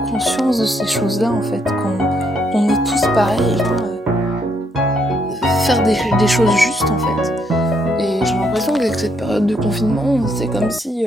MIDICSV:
0, 0, Header, 1, 2, 480
1, 0, Start_track
1, 0, Key_signature, 6, "major"
1, 0, Tempo, 345622
1, 821, Time_signature, 4, 2, 24, 8
1, 6587, Key_signature, 5, "major"
1, 14980, End_track
2, 0, Start_track
2, 0, Title_t, "Upright piano"
2, 0, Program_c, 0, 0
2, 0, Note_on_c, 0, 37, 81
2, 0, Note_on_c, 0, 49, 78
2, 0, Note_on_c, 0, 80, 105
2, 166, Note_off_c, 0, 80, 0
2, 206, Note_on_c, 0, 78, 87
2, 263, Note_off_c, 0, 37, 0
2, 263, Note_off_c, 0, 49, 0
2, 353, Note_on_c, 0, 54, 46
2, 358, Note_off_c, 0, 78, 0
2, 358, Note_on_c, 0, 58, 46
2, 362, Note_on_c, 0, 61, 46
2, 363, Note_on_c, 0, 75, 87
2, 375, Note_on_c, 0, 66, 74
2, 376, Note_on_c, 0, 70, 66
2, 614, Note_off_c, 0, 54, 0
2, 617, Note_off_c, 0, 58, 0
2, 620, Note_off_c, 0, 61, 0
2, 648, Note_off_c, 0, 66, 0
2, 648, Note_off_c, 0, 70, 0
2, 659, Note_on_c, 0, 73, 69
2, 662, Note_off_c, 0, 75, 0
2, 797, Note_off_c, 0, 73, 0
2, 807, Note_on_c, 0, 49, 68
2, 818, Note_on_c, 0, 73, 80
2, 839, Note_on_c, 0, 65, 62
2, 844, Note_on_c, 0, 68, 58
2, 1074, Control_c, 0, 64, 127
2, 1111, Note_on_c, 0, 75, 78
2, 1119, Note_off_c, 0, 65, 0
2, 1122, Note_off_c, 0, 68, 0
2, 1130, Note_off_c, 0, 73, 0
2, 1198, Note_off_c, 0, 49, 0
2, 1292, Note_off_c, 0, 75, 0
2, 1311, Note_on_c, 0, 73, 70
2, 1316, Control_c, 0, 64, 0
2, 1316, Note_on_c, 0, 47, 63
2, 1324, Note_on_c, 0, 65, 59
2, 1329, Note_on_c, 0, 63, 78
2, 1330, Note_on_c, 0, 68, 57
2, 1695, Note_off_c, 0, 47, 0
2, 1703, Note_off_c, 0, 63, 0
2, 1800, Note_on_c, 0, 46, 85
2, 1833, Note_on_c, 0, 61, 78
2, 2049, Note_off_c, 0, 65, 0
2, 2053, Note_off_c, 0, 68, 0
2, 2097, Note_off_c, 0, 73, 0
2, 2178, Note_off_c, 0, 46, 0
2, 2197, Note_off_c, 0, 61, 0
2, 2296, Note_on_c, 0, 44, 88
2, 2306, Note_on_c, 0, 75, 86
2, 2317, Note_on_c, 0, 59, 80
2, 2319, Note_on_c, 0, 68, 74
2, 2323, Note_on_c, 0, 71, 83
2, 2582, Note_off_c, 0, 68, 0
2, 2584, Note_off_c, 0, 71, 0
2, 2589, Note_on_c, 0, 73, 75
2, 2595, Note_off_c, 0, 75, 0
2, 2668, Note_off_c, 0, 44, 0
2, 2680, Note_off_c, 0, 59, 0
2, 2752, Note_off_c, 0, 73, 0
2, 2761, Note_on_c, 0, 30, 75
2, 2774, Note_on_c, 0, 42, 81
2, 2774, Note_on_c, 0, 78, 89
2, 2790, Note_on_c, 0, 70, 74
2, 2798, Note_on_c, 0, 73, 69
2, 2983, Control_c, 0, 64, 127
2, 3057, Note_off_c, 0, 70, 0
2, 3061, Note_off_c, 0, 73, 0
2, 3063, Note_on_c, 0, 77, 81
2, 3070, Note_off_c, 0, 78, 0
2, 3162, Note_off_c, 0, 30, 0
2, 3170, Note_off_c, 0, 42, 0
2, 3229, Note_off_c, 0, 77, 0
2, 3247, Control_c, 0, 64, 0
2, 3263, Note_on_c, 0, 61, 57
2, 3265, Note_on_c, 0, 54, 53
2, 3266, Note_on_c, 0, 58, 46
2, 3272, Note_on_c, 0, 78, 97
2, 3275, Note_on_c, 0, 73, 67
2, 3281, Note_on_c, 0, 70, 72
2, 3517, Note_off_c, 0, 61, 0
2, 3518, Note_off_c, 0, 54, 0
2, 3519, Note_off_c, 0, 58, 0
2, 3699, Note_off_c, 0, 73, 0
2, 3702, Note_off_c, 0, 70, 0
2, 3723, Note_on_c, 0, 37, 89
2, 3723, Note_on_c, 0, 49, 84
2, 3729, Note_off_c, 0, 78, 0
2, 3739, Note_on_c, 0, 80, 118
2, 4032, Note_off_c, 0, 80, 0
2, 4055, Note_on_c, 0, 78, 106
2, 4124, Note_off_c, 0, 37, 0
2, 4124, Note_off_c, 0, 49, 0
2, 4194, Note_on_c, 0, 45, 84
2, 4202, Note_on_c, 0, 33, 84
2, 4204, Note_on_c, 0, 75, 114
2, 4206, Note_off_c, 0, 78, 0
2, 4234, Note_on_c, 0, 70, 78
2, 4235, Note_on_c, 0, 66, 85
2, 4500, Note_off_c, 0, 66, 0
2, 4500, Note_off_c, 0, 70, 0
2, 4505, Note_off_c, 0, 75, 0
2, 4528, Note_on_c, 0, 73, 79
2, 4575, Note_off_c, 0, 45, 0
2, 4580, Note_off_c, 0, 33, 0
2, 4669, Note_off_c, 0, 73, 0
2, 4689, Note_on_c, 0, 34, 82
2, 4690, Note_on_c, 0, 73, 88
2, 4697, Note_on_c, 0, 46, 84
2, 4705, Note_on_c, 0, 70, 74
2, 4711, Note_on_c, 0, 66, 72
2, 4904, Control_c, 0, 64, 127
2, 4975, Note_off_c, 0, 70, 0
2, 4978, Note_off_c, 0, 66, 0
2, 4988, Note_off_c, 0, 73, 0
2, 4994, Note_on_c, 0, 75, 92
2, 5087, Note_off_c, 0, 34, 0
2, 5092, Note_off_c, 0, 46, 0
2, 5126, Note_on_c, 0, 54, 57
2, 5139, Note_on_c, 0, 73, 79
2, 5143, Note_on_c, 0, 58, 53
2, 5149, Note_on_c, 0, 61, 52
2, 5156, Note_off_c, 0, 75, 0
2, 5156, Note_on_c, 0, 66, 67
2, 5159, Note_on_c, 0, 70, 73
2, 5168, Control_c, 0, 64, 0
2, 5396, Note_off_c, 0, 54, 0
2, 5408, Note_off_c, 0, 58, 0
2, 5412, Note_off_c, 0, 61, 0
2, 5644, Note_on_c, 0, 34, 94
2, 5646, Note_on_c, 0, 46, 94
2, 5886, Note_off_c, 0, 66, 0
2, 5888, Note_off_c, 0, 70, 0
2, 5933, Note_off_c, 0, 73, 0
2, 6045, Note_off_c, 0, 34, 0
2, 6046, Note_off_c, 0, 46, 0
2, 6137, Note_on_c, 0, 54, 59
2, 6138, Note_on_c, 0, 58, 67
2, 6143, Note_on_c, 0, 61, 67
2, 6393, Note_off_c, 0, 54, 0
2, 6394, Note_off_c, 0, 58, 0
2, 6397, Note_off_c, 0, 61, 0
2, 6593, Note_on_c, 0, 37, 83
2, 6600, Note_on_c, 0, 49, 90
2, 6607, Note_on_c, 0, 80, 125
2, 6624, Note_on_c, 0, 73, 86
2, 6626, Note_on_c, 0, 76, 90
2, 6825, Control_c, 0, 64, 127
2, 6888, Note_on_c, 0, 78, 82
2, 6895, Note_off_c, 0, 73, 0
2, 6896, Note_off_c, 0, 76, 0
2, 6907, Note_off_c, 0, 80, 0
2, 6999, Note_off_c, 0, 37, 0
2, 7003, Note_off_c, 0, 49, 0
2, 7063, Note_off_c, 0, 78, 0
2, 7073, Note_on_c, 0, 58, 55
2, 7077, Note_on_c, 0, 54, 64
2, 7087, Note_on_c, 0, 80, 98
2, 7089, Control_c, 0, 64, 0
2, 7089, Note_on_c, 0, 64, 60
2, 7335, Note_off_c, 0, 58, 0
2, 7338, Note_off_c, 0, 54, 0
2, 7347, Note_off_c, 0, 64, 0
2, 7522, Note_on_c, 0, 42, 97
2, 7536, Note_on_c, 0, 82, 127
2, 7541, Note_on_c, 0, 30, 88
2, 7555, Note_on_c, 0, 76, 97
2, 7557, Note_off_c, 0, 80, 0
2, 7561, Note_on_c, 0, 78, 96
2, 7789, Control_c, 0, 64, 127
2, 7839, Note_off_c, 0, 76, 0
2, 7842, Note_off_c, 0, 78, 0
2, 7851, Note_off_c, 0, 82, 0
2, 7862, Note_on_c, 0, 80, 111
2, 7940, Note_off_c, 0, 42, 0
2, 7952, Note_off_c, 0, 30, 0
2, 8026, Note_on_c, 0, 54, 54
2, 8030, Note_off_c, 0, 80, 0
2, 8031, Note_on_c, 0, 61, 57
2, 8034, Note_on_c, 0, 64, 66
2, 8036, Note_on_c, 0, 70, 79
2, 8037, Note_on_c, 0, 78, 94
2, 8039, Note_on_c, 0, 73, 80
2, 8046, Control_c, 0, 64, 0
2, 8290, Note_off_c, 0, 54, 0
2, 8293, Note_off_c, 0, 61, 0
2, 8296, Note_off_c, 0, 64, 0
2, 8319, Note_off_c, 0, 70, 0
2, 8321, Note_off_c, 0, 73, 0
2, 8323, Note_on_c, 0, 82, 102
2, 8342, Note_off_c, 0, 78, 0
2, 8487, Note_on_c, 0, 83, 104
2, 8493, Note_on_c, 0, 35, 81
2, 8496, Note_on_c, 0, 47, 90
2, 8500, Note_off_c, 0, 82, 0
2, 8504, Note_on_c, 0, 75, 91
2, 8507, Note_on_c, 0, 78, 82
2, 8754, Control_c, 0, 64, 127
2, 8793, Note_off_c, 0, 75, 0
2, 8795, Note_off_c, 0, 78, 0
2, 8806, Note_off_c, 0, 83, 0
2, 8821, Note_on_c, 0, 82, 95
2, 8907, Note_off_c, 0, 35, 0
2, 8908, Note_off_c, 0, 47, 0
2, 8976, Note_on_c, 0, 83, 113
2, 8986, Note_on_c, 0, 54, 59
2, 8987, Note_on_c, 0, 63, 65
2, 8989, Note_off_c, 0, 82, 0
2, 8989, Note_on_c, 0, 59, 46
2, 9000, Note_on_c, 0, 75, 70
2, 9002, Control_c, 0, 64, 0
2, 9010, Note_on_c, 0, 78, 79
2, 9250, Note_off_c, 0, 54, 0
2, 9251, Note_off_c, 0, 63, 0
2, 9252, Note_off_c, 0, 59, 0
2, 9440, Note_off_c, 0, 75, 0
2, 9445, Note_off_c, 0, 78, 0
2, 9449, Note_on_c, 0, 39, 97
2, 9461, Note_off_c, 0, 83, 0
2, 9462, Note_on_c, 0, 85, 104
2, 9466, Note_on_c, 0, 51, 88
2, 9712, Control_c, 0, 64, 127
2, 9761, Note_on_c, 0, 83, 105
2, 9773, Note_off_c, 0, 85, 0
2, 9864, Note_off_c, 0, 39, 0
2, 9874, Note_off_c, 0, 51, 0
2, 9939, Note_off_c, 0, 83, 0
2, 9963, Control_c, 0, 64, 0
2, 9965, Note_on_c, 0, 73, 112
2, 9967, Note_on_c, 0, 54, 58
2, 9969, Note_on_c, 0, 59, 53
2, 9970, Note_on_c, 0, 63, 61
2, 9979, Note_on_c, 0, 66, 83
2, 10225, Note_off_c, 0, 54, 0
2, 10226, Note_off_c, 0, 59, 0
2, 10227, Note_off_c, 0, 63, 0
2, 10237, Note_on_c, 0, 71, 68
2, 10251, Note_off_c, 0, 66, 0
2, 10265, Note_off_c, 0, 73, 0
2, 10414, Note_on_c, 0, 52, 78
2, 10416, Note_off_c, 0, 71, 0
2, 10418, Note_on_c, 0, 40, 76
2, 10431, Note_on_c, 0, 76, 102
2, 10442, Note_on_c, 0, 71, 73
2, 10443, Note_on_c, 0, 68, 66
2, 10676, Control_c, 0, 64, 127
2, 10719, Note_on_c, 0, 75, 75
2, 10722, Note_off_c, 0, 68, 0
2, 10722, Note_off_c, 0, 71, 0
2, 10737, Note_off_c, 0, 76, 0
2, 10826, Note_off_c, 0, 52, 0
2, 10829, Note_off_c, 0, 40, 0
2, 10897, Note_off_c, 0, 75, 0
2, 10907, Note_on_c, 0, 56, 49
2, 10913, Note_on_c, 0, 59, 50
2, 10918, Control_c, 0, 64, 0
2, 10921, Note_on_c, 0, 76, 95
2, 10935, Note_on_c, 0, 71, 57
2, 10943, Note_on_c, 0, 68, 68
2, 11170, Note_off_c, 0, 56, 0
2, 11175, Note_off_c, 0, 59, 0
2, 11367, Note_off_c, 0, 71, 0
2, 11371, Note_off_c, 0, 68, 0
2, 11392, Note_off_c, 0, 76, 0
2, 11401, Note_on_c, 0, 35, 78
2, 11401, Note_on_c, 0, 47, 75
2, 11410, Note_on_c, 0, 78, 102
2, 11697, Note_on_c, 0, 76, 93
2, 11706, Note_off_c, 0, 78, 0
2, 11801, Note_off_c, 0, 35, 0
2, 11801, Note_off_c, 0, 47, 0
2, 11865, Note_off_c, 0, 76, 0
2, 11888, Note_on_c, 0, 80, 80
2, 11898, Note_on_c, 0, 56, 47
2, 11902, Note_on_c, 0, 59, 50
2, 11905, Note_on_c, 0, 76, 65
2, 11919, Note_on_c, 0, 71, 66
2, 12152, Note_off_c, 0, 56, 0
2, 12155, Note_off_c, 0, 59, 0
2, 12159, Note_off_c, 0, 76, 0
2, 12180, Note_on_c, 0, 76, 73
2, 12181, Note_off_c, 0, 71, 0
2, 12185, Note_off_c, 0, 80, 0
2, 12329, Note_on_c, 0, 42, 72
2, 12333, Note_on_c, 0, 30, 54
2, 12343, Note_on_c, 0, 73, 68
2, 12346, Note_off_c, 0, 76, 0
2, 12346, Note_on_c, 0, 70, 56
2, 12358, Note_on_c, 0, 66, 53
2, 12588, Control_c, 0, 64, 127
2, 12742, Note_off_c, 0, 42, 0
2, 12745, Note_off_c, 0, 30, 0
2, 12818, Note_on_c, 0, 44, 58
2, 12831, Note_on_c, 0, 32, 61
2, 12839, Control_c, 0, 64, 0
2, 13179, Note_off_c, 0, 44, 0
2, 13187, Note_off_c, 0, 32, 0
2, 13295, Note_on_c, 0, 46, 75
2, 13311, Note_on_c, 0, 34, 73
2, 13657, Note_off_c, 0, 46, 0
2, 13667, Note_off_c, 0, 34, 0
2, 13728, Note_off_c, 0, 70, 0
2, 13734, Note_off_c, 0, 66, 0
2, 13744, Note_on_c, 0, 37, 71
2, 13749, Note_on_c, 0, 49, 66
2, 13782, Note_off_c, 0, 73, 0
2, 14118, Note_off_c, 0, 37, 0
2, 14121, Note_off_c, 0, 49, 0
2, 14199, Note_on_c, 0, 35, 64
2, 14217, Note_on_c, 0, 47, 65
2, 14224, Note_on_c, 0, 71, 74
2, 14500, Control_c, 0, 64, 127
2, 14550, Note_on_c, 0, 73, 67
2, 14552, Note_off_c, 0, 71, 0
2, 14633, Note_off_c, 0, 35, 0
2, 14644, Note_off_c, 0, 47, 0
2, 14727, Note_on_c, 0, 54, 43
2, 14731, Note_off_c, 0, 73, 0
2, 14741, Note_on_c, 0, 63, 42
2, 14750, Note_on_c, 0, 75, 78
2, 14762, Control_c, 0, 64, 0
2, 14980, Note_off_c, 0, 54, 0
2, 14980, Note_off_c, 0, 63, 0
2, 14980, Note_off_c, 0, 75, 0
2, 14980, End_track
0, 0, End_of_file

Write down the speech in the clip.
conscience de ces choses-là en fait, qu'on est tous pareils, faire des choses justes en fait? Et j'ai l'impression qu'avec cette période de confinement, c'est comme si